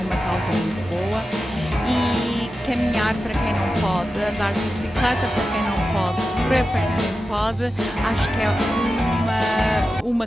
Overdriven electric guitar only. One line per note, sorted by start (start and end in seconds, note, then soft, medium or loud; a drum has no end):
0.11 0.27 B2 medium
0.11 0.27 D#3 medium
0.11 0.28 F#3 medium
0.11 0.28 B3 loud
0.11 0.29 D#4 loud
0.31 0.47 B2 medium
0.31 0.48 D#3 medium
0.31 0.48 F#3 loud
0.31 0.48 B3 medium
0.31 0.49 D#4 medium
1.72 1.88 E3 medium
1.72 1.88 G#3 loud
1.72 1.89 B3 medium
1.72 1.89 E4 loud
1.92 2.08 E3 loud
1.92 2.09 G#3 medium
1.92 2.09 B3 medium
1.92 2.10 E4 loud
3.33 3.50 F#2 medium
3.33 3.50 C#3 loud
3.33 3.51 E3 medium
3.33 3.51 A#3 medium
3.33 3.51 E4 loud
3.53 3.70 F#2 medium
3.53 3.70 C#3 medium
3.53 3.71 E3 medium
3.53 3.71 A#3 loud
3.53 3.71 E4 medium
4.96 5.36 F#2 medium
4.96 5.35 C#3 loud
4.96 5.36 F#3 loud
5.36 5.76 C#3 medium
5.36 5.76 G#3 medium
5.36 5.77 C#4 loud
5.77 5.96 E3 medium
5.77 5.97 B3 loud
5.77 5.97 E4 loud
5.98 muted overdriven electric guitar stroke medium
6.37 6.57 D#3 medium
6.37 6.57 A#3 medium
6.37 6.58 D#4 medium
6.58 6.74 F#2 medium
6.58 6.74 C#3 medium
6.76 6.97 E3 medium
6.76 6.97 B3 medium
6.76 6.98 E4 loud
6.97 muted overdriven electric guitar stroke medium
7.97 8.17 C#3 medium
7.97 8.18 G#3 medium
7.97 8.18 C#4 medium
8.18 8.58 F#2 medium
8.18 8.57 C#3 loud
8.18 8.59 F#3 loud
8.58 8.98 C#3 loud
8.58 8.98 G#3 loud
8.58 8.98 C#4 loud
8.98 9.18 E3 medium
8.98 9.18 B3 loud
8.98 9.19 E4 loud
9.19 muted overdriven electric guitar stroke medium
9.59 9.78 D#3 medium
9.59 9.79 A#3 medium
9.59 9.79 D#4 loud
9.79 9.95 F#2 medium
9.79 9.95 C#3 medium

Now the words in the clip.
uma causa muito boa e caminhar para quem não pode, andar de bicicleta para quem não pode, correr para quem nem pode, acho que é uma, uma